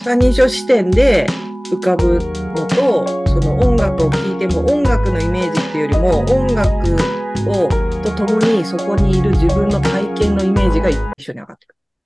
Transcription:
Already playing: vibraphone G#3 B3
0.04 closed hi-hat
0.21 vibraphone F#4, kick, closed hi-hat
0.41 closed hi-hat
0.56 vibraphone G#3, closed hi-hat
0.91 vibraphone G#3, kick, closed hi-hat
1.14 closed hi-hat
1.28 vibraphone B3, snare, closed hi-hat
1.64 vibraphone F#4, closed hi-hat
1.82 closed hi-hat
1.99 upright bass D#2, vibraphone F#3, analog synth pad G#4 F5 G#5 C#6, upright piano A#4, kick, closed hi-hat
2.20 closed hi-hat
2.35 vibraphone F#3, closed hi-hat
2.55 upright piano A#4, closed hi-hat
2.69 vibraphone C#4, finger snap, snare, closed hi-hat
3.06 vibraphone F4, upright piano C#5, closed hi-hat
3.26 upright bass C#2, kick, closed hi-hat
3.42 vibraphone F#3, closed hi-hat
3.62 kick, closed hi-hat
3.78 vibraphone F#3, upright piano C#5, closed hi-hat
3.98 upright bass C#2, closed hi-hat
4.12 vibraphone C#4, upright piano A#4, finger snap, snare, closed hi-hat
4.48 upright bass D#2, vibraphone F4, closed hi-hat
4.68 closed hi-hat
4.84 upright bass G#1, vibraphone G#3, upright piano B4, analog synth pad A#5 B5, kick, closed hi-hat
5.06 closed hi-hat
5.20 vibraphone G#3, closed hi-hat
5.40 upright piano B4, closed hi-hat
5.55 vibraphone B3, finger snap, snare, closed hi-hat
5.92 vibraphone F#4, upright piano D#5, kick, closed hi-hat
6.12 upright bass F#1, closed hi-hat
6.27 vibraphone G#3, closed hi-hat
6.49 closed hi-hat
6.63 vibraphone G#3, upright piano D#5, kick, closed hi-hat
6.84 upright bass F#1, closed hi-hat
6.98 vibraphone B3, upright piano B4, finger snap, snare, closed hi-hat
7.35 upright bass G#1, vibraphone F#4, closed hi-hat
7.54 closed hi-hat
7.70 upright bass D#2, vibraphone F#3, upright piano A#4, analog synth pad F5 C#6, kick, closed hi-hat
7.92 closed hi-hat
8.06 vibraphone F#3, closed hi-hat
8.27 upright piano A#4, closed hi-hat
8.41 vibraphone C#4, finger snap, snare, closed hi-hat
8.77 vibraphone F4, upright piano C#5, closed hi-hat
8.98 upright bass C#2, kick, closed hi-hat
9.13 vibraphone F#3, closed hi-hat
9.33 kick, closed hi-hat
9.49 vibraphone F#3, upright piano C#5, closed hi-hat
9.70 upright bass C#2, closed hi-hat
9.83 vibraphone C#4, upright piano A#4, finger snap, snare, closed hi-hat
10.20 upright bass D#2, vibraphone F4, closed hi-hat
10.39 closed hi-hat
10.56 upright bass G#1, vibraphone G#3, analog synth pad G#4 B4 A#5, upright piano B4, kick, closed hi-hat
10.92 vibraphone G#3, closed hi-hat

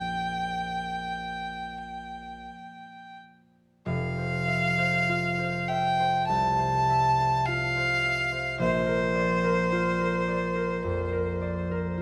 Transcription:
Already playing: harp A#1 C#4 F4 A#4 F5, violin G5
3.86 harp F1, violin F5
4.17 harp C5
4.48 harp E5
4.78 harp C5
5.09 harp F4
5.39 harp C5
5.68 harp E5, violin G5
6.00 harp C5
6.27 harp C2, violin A5
6.59 harp C5
6.90 harp E5
7.20 harp C5
7.46 harp F4, violin F5
7.77 harp C5
8.04 harp E5
8.32 harp C5
8.59 harp A#1, violin C5
8.86 harp A#4
9.15 harp D5
9.44 harp A#4
9.72 harp F4
10.01 harp A#4
10.28 harp D5
10.56 harp A#4
10.84 harp F2
11.12 harp A#4
11.42 harp D5
11.71 harp A#4
11.98 harp F4

